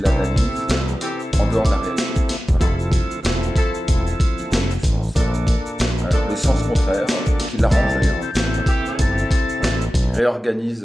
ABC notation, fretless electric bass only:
X:1
M:4/4
L:1/16
Q:"Swing 16ths" 1/4=94
K:Cmix
V:1 name="Fretless electric bass" clef=bass
C,,3 z C,,2 z2 A,,,2 z4 z E,,, | F,,,3 z E,,,2 z2 E,,,2 z2 F,,,2 A,,,2 | B,,,3 z B,,,2 z2 A,,,2 z4 z =B,,, | C,,3 z A,,,2 z2 G,,,2 z2 A,,,2 =B,,,2 |]